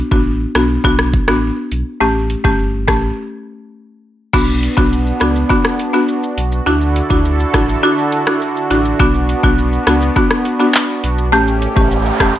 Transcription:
0.11 sub bass A1, marimba B3 D4 F#4, kick
0.55 sub bass B1, marimba B3 D4 F#4, cross-stick, closed hi-hat
0.84 sub bass B1, marimba B3 D4 F#4, kick
0.99 cross-stick
1.13 kick, closed hi-hat
1.28 sub bass A1, marimba B3 D4 F#4, cross-stick
1.72 sub bass B1, closed hi-hat
2.00 sub bass A1, marimba A3 C#4 G4
2.30 closed hi-hat
2.44 sub bass G1, marimba A3 C#4 G4, kick
2.88 sub bass A1, marimba A3 C#4 G4, kick, cross-stick, closed hi-hat
4.33 sub bass B1, marimba B3 D4 F#4, analog synth pad B3 D4 F#4, kick, crash, shaker
4.48 shaker
4.63 closed hi-hat, shaker
4.77 sub bass B1, marimba B3 D4 F#4, kick, shaker
4.92 shaker
5.07 shaker
5.20 sub bass C#2, marimba B3 D4 F#4, cross-stick, closed hi-hat, shaker
5.36 shaker
5.50 marimba B3 D4 F#4, kick, shaker
5.65 cross-stick, shaker
5.79 closed hi-hat, shaker
5.93 marimba B3 D4 F#4, shaker
6.08 shaker
6.23 shaker
6.38 sub bass B1, closed hi-hat, shaker
6.52 shaker
6.66 sub bass D2, analog synth pad D3 D4 E4 A4, marimba D4 E4 F#4, shaker
6.81 shaker
6.96 closed hi-hat, shaker
7.10 sub bass D2, marimba D4 E4 F#4, kick, shaker
7.25 shaker
7.40 shaker
7.54 sub bass A1, marimba D4 E4 F#4, kick, cross-stick, closed hi-hat, shaker
7.69 shaker
7.83 marimba D4 E4 F#4, shaker
7.98 shaker
8.12 closed hi-hat, shaker
8.27 marimba D4 E4 F#4, cross-stick, shaker
8.42 shaker
8.56 shaker
8.70 sub bass A1, marimba D4 E4 F#4, closed hi-hat, shaker
8.85 shaker
8.99 sub bass B1, marimba B3 D4 F#4, analog synth pad B3, kick, shaker
9.14 shaker
9.29 closed hi-hat, shaker
9.43 sub bass B1, marimba B3 D4 F#4, kick, shaker
9.58 shaker
9.73 shaker
9.87 sub bass C#2, marimba B3 D4 F#4, cross-stick, closed hi-hat, shaker
10.02 shaker
10.16 marimba B3 D4 F#4, kick, shaker
10.31 cross-stick, shaker
10.45 closed hi-hat, shaker
10.60 marimba B3 D4 F#4, shaker
10.74 clap, shaker
10.89 shaker
11.04 sub bass B1, closed hi-hat, shaker
11.18 shaker
11.32 sub bass A1, marimba A3 C#4 G4, analog synth pad A3 C#4 G4, noise sweep, shaker
11.47 shaker
11.62 closed hi-hat, shaker
11.76 sub bass A1, marimba A3 C#4 G4, kick, shaker
11.91 shaker
12.06 shaker
12.20 sub bass E1, marimba A3 C#4 G4, kick, cross-stick, closed hi-hat, shaker
12.35 shaker

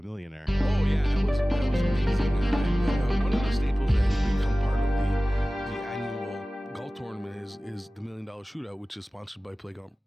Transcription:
0.48 detuned saw bass G1, horn section G3 A#3 D4 F4 G4, overdriven electric guitar G3, analog synth pad F4 A#4 G5 D6, closed hi-hat
0.61 snare
0.71 closed hi-hat
0.94 closed hi-hat
1.06 overdriven electric guitar D4
1.16 overdriven electric guitar G3, closed hi-hat
1.28 digital synth lead D5
1.39 digital synth lead D5, open hi-hat
1.51 overdriven electric guitar D4, snare
1.62 overdriven electric guitar C4
1.74 overdriven electric guitar F3, digital synth lead C5
1.84 digital synth lead C5, closed hi-hat
1.97 overdriven electric guitar D4
2.07 overdriven electric guitar G3, digital synth lead A#4
2.19 overdriven electric guitar G3, snare
2.30 closed hi-hat
2.42 overdriven electric guitar A#3
2.53 overdriven electric guitar D4, snare, closed hi-hat
2.65 overdriven electric guitar F3
2.76 closed hi-hat
2.87 overdriven electric guitar A#3, snare, closed hi-hat
3.10 overdriven electric guitar G3, digital synth lead G4
3.20 digital synth lead G4, closed hi-hat
3.33 overdriven electric guitar G4, snare
3.44 overdriven electric guitar A#3, closed hi-hat
3.66 closed hi-hat
3.89 detuned saw bass G1, horn section G3 A#3 D4 F4 G4, overdriven electric guitar G3, analog synth pad D4 A#4 F5 G5, kick, crash

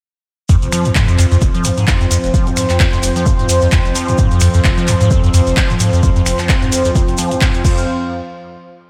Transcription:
0.49 analog synth pad F2 F3 C4 C5, acid bass F2, kick, closed hi-hat, shekere
0.62 acid bass F1, closed hi-hat, shekere
0.72 acid bass F3, finger snap, open hi-hat, shekere
0.85 acid bass F2, closed hi-hat, shekere
0.95 acid bass G#2, kick, clap, closed hi-hat, shekere
1.08 acid bass F2, closed hi-hat, shekere
1.18 acid bass F2, clap, open hi-hat, shekere
1.31 acid bass F2, closed hi-hat, shekere
1.41 acid bass F1, kick, closed hi-hat, shekere
1.54 acid bass F3, closed hi-hat, shekere
1.64 acid bass F2, open hi-hat, shekere
1.77 acid bass G#2, closed hi-hat, shekere
1.87 acid bass F2, kick, clap, closed hi-hat, shekere
2.01 acid bass F2, closed hi-hat, shekere
2.11 acid bass F2, open hi-hat, shekere
2.24 acid bass F1, closed hi-hat, shekere
2.34 acid bass F3, kick, closed hi-hat, shekere
2.47 acid bass F2, closed hi-hat, shekere
2.57 acid bass G#2, finger snap, open hi-hat, shekere
2.70 acid bass F2, clap, closed hi-hat, shekere
2.80 acid bass F2, kick, clap, closed hi-hat, shekere
2.93 acid bass F2, closed hi-hat, shekere
3.03 acid bass F1, open hi-hat, shekere
3.16 acid bass F3, closed hi-hat, shekere
3.26 acid bass F2, kick, closed hi-hat, shekere
3.39 acid bass G#2, closed hi-hat, shekere
3.49 acid bass F2, open hi-hat, shekere
3.61 acid bass F2, closed hi-hat, shekere
3.72 acid bass F2, kick, clap, closed hi-hat, shekere
3.85 acid bass F1, closed hi-hat, shekere
3.95 acid bass F3, open hi-hat, shekere
4.08 acid bass F2, closed hi-hat, shekere
4.18 acid bass G#2, kick, closed hi-hat, shekere
4.31 acid bass F2, closed hi-hat, shekere
4.40 acid bass F2, finger snap, open hi-hat, shekere
4.54 acid bass F2, closed hi-hat, shekere
4.64 acid bass F1, kick, clap, closed hi-hat, shekere
4.77 acid bass F3, closed hi-hat, shekere
4.87 acid bass F2, clap, open hi-hat, shekere
5.01 acid bass G#2, closed hi-hat, shekere
5.11 acid bass F2, kick, closed hi-hat, shekere
5.24 acid bass F2, closed hi-hat, shekere
5.34 acid bass F2, open hi-hat, shekere
5.47 acid bass F1, closed hi-hat, shekere
5.57 acid bass F3, kick, clap, closed hi-hat, shekere
5.70 acid bass F2, closed hi-hat, shekere
5.79 acid bass G#2, open hi-hat, shekere
5.93 acid bass F2, closed hi-hat, shekere
6.03 acid bass F2, kick, closed hi-hat, shekere
6.16 acid bass F2, closed hi-hat, shekere
6.26 acid bass F1, finger snap, open hi-hat, shekere
6.39 acid bass F3, clap, closed hi-hat, shekere
6.49 acid bass F2, kick, clap, closed hi-hat, shekere
6.62 acid bass G#2, closed hi-hat, shekere
6.72 acid bass F2, open hi-hat, shekere
6.85 acid bass F2, closed hi-hat, shekere
6.95 acid bass F2, kick, closed hi-hat, shekere
7.08 acid bass F1, closed hi-hat, shekere
7.18 acid bass F3, open hi-hat, shekere
7.31 acid bass F2, closed hi-hat, shekere
7.41 acid bass G#2, kick, clap, closed hi-hat, shekere
7.54 acid bass F2, closed hi-hat, shekere
7.64 acid bass F2, analog synth pad F3 C4 C5 F5, kick, crash, shekere
7.78 shekere

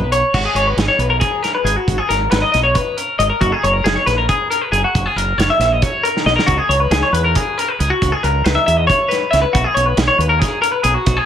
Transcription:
Already playing: clean electric guitar B4
0.00 fingered electric bass B1
0.12 clean electric guitar C#5, closed hi-hat
0.34 fingered electric bass G#1, clean electric guitar F#4, kick, crash
0.45 clean electric guitar G#4
0.54 fingered electric bass G#1, clean electric guitar C#5, closed hi-hat
0.67 clean electric guitar B4
0.77 fingered electric bass G#1, clean electric guitar G#4, snare, closed hi-hat
0.88 clean electric guitar C#5
0.98 fingered electric bass B1, clean electric guitar B4, closed hi-hat
1.10 clean electric guitar A#4
1.20 clean electric guitar G#4, kick, closed hi-hat
1.43 clean electric guitar A#4, snare, closed hi-hat
1.55 clean electric guitar B4
1.64 fingered electric bass G#1, clean electric guitar G#4, closed hi-hat
1.76 clean electric guitar F#4
1.87 fingered electric bass G#1, kick, closed hi-hat
1.98 clean electric guitar G#4
2.09 fingered electric bass G#1, clean electric guitar A#4, snare, closed hi-hat
2.31 fingered electric bass G#1, clean electric guitar B4, snare, closed hi-hat
2.42 clean electric guitar D#5
2.52 fingered electric bass B1, clean electric guitar D#5, snare, closed hi-hat
2.63 clean electric guitar C#5
2.75 clean electric guitar B4, kick, closed hi-hat
2.97 clean electric guitar A#4, closed hi-hat
3.19 fingered electric bass G#1, clean electric guitar D#5, closed hi-hat
3.30 clean electric guitar A#4
3.40 fingered electric bass F#1, clean electric guitar F#4, kick, closed hi-hat
3.52 clean electric guitar G#4
3.63 fingered electric bass F#1, clean electric guitar C#5, closed hi-hat
3.74 clean electric guitar A#4
3.84 fingered electric bass F#1, clean electric guitar G#4, snare, closed hi-hat
3.96 clean electric guitar C#5
4.06 fingered electric bass A#1, clean electric guitar B4, snare, closed hi-hat
4.18 clean electric guitar A#4
4.29 clean electric guitar G#4, kick, closed hi-hat
4.50 clean electric guitar A#4, closed hi-hat
4.62 clean electric guitar B4
4.72 fingered electric bass F#1, clean electric guitar G#4, closed hi-hat
4.84 clean electric guitar F#4
4.95 fingered electric bass F#1, kick, closed hi-hat
5.06 clean electric guitar G#4
5.16 fingered electric bass F#1, clean electric guitar A#4, closed hi-hat
5.37 fingered electric bass F#1, clean electric guitar C#5, snare, closed hi-hat
5.50 clean electric guitar E5
5.59 fingered electric bass A#1, clean electric guitar E5, snare, closed hi-hat
5.73 clean electric guitar D#5
5.82 clean electric guitar C#5, kick, closed hi-hat
6.04 clean electric guitar A#4, closed hi-hat
6.17 snare
6.26 fingered electric bass B1, clean electric guitar D#5, snare
6.36 clean electric guitar A#4, snare
6.46 fingered electric bass C#2, clean electric guitar F#4, kick, closed hi-hat
6.58 clean electric guitar G#4
6.69 fingered electric bass C#2, clean electric guitar C#5, closed hi-hat
6.80 clean electric guitar B4
6.90 fingered electric bass C#2, clean electric guitar G#4, snare, closed hi-hat
7.03 clean electric guitar C#5
7.12 fingered electric bass E2, clean electric guitar B4, closed hi-hat
7.24 clean electric guitar A#4
7.35 clean electric guitar G#4, kick, closed hi-hat
7.58 clean electric guitar A#4, closed hi-hat
7.68 clean electric guitar B4
7.79 fingered electric bass C#2, clean electric guitar G#4, closed hi-hat
7.90 clean electric guitar F#4
8.02 fingered electric bass C#2, kick, closed hi-hat
8.12 clean electric guitar G#4
8.23 fingered electric bass C#2, clean electric guitar A#4, closed hi-hat
8.44 fingered electric bass C#2, clean electric guitar B4, snare, closed hi-hat
8.55 clean electric guitar E5
8.66 fingered electric bass E2, clean electric guitar E5, closed hi-hat
8.77 clean electric guitar D#5
8.87 clean electric guitar C#5, kick, closed hi-hat
9.09 clean electric guitar B4, snare, closed hi-hat
9.31 fingered electric bass C#2, clean electric guitar E5, snare, closed hi-hat
9.42 clean electric guitar B4
9.53 fingered electric bass B1, clean electric guitar F#4, kick, closed hi-hat
9.64 clean electric guitar G#4
9.75 fingered electric bass B1, clean electric guitar C#5, closed hi-hat
9.86 clean electric guitar B4
9.97 fingered electric bass B1, clean electric guitar G#4, snare, closed hi-hat
10.08 clean electric guitar C#5
10.18 fingered electric bass D#2, clean electric guitar B4, closed hi-hat
10.29 clean electric guitar A#4
10.40 clean electric guitar G#4, kick, snare, closed hi-hat
10.62 clean electric guitar A#4, closed hi-hat
10.72 clean electric guitar B4
10.83 fingered electric bass B1, clean electric guitar G#4, closed hi-hat
10.94 clean electric guitar F#4
11.06 fingered electric bass B1, kick, closed hi-hat
11.17 clean electric guitar G#4

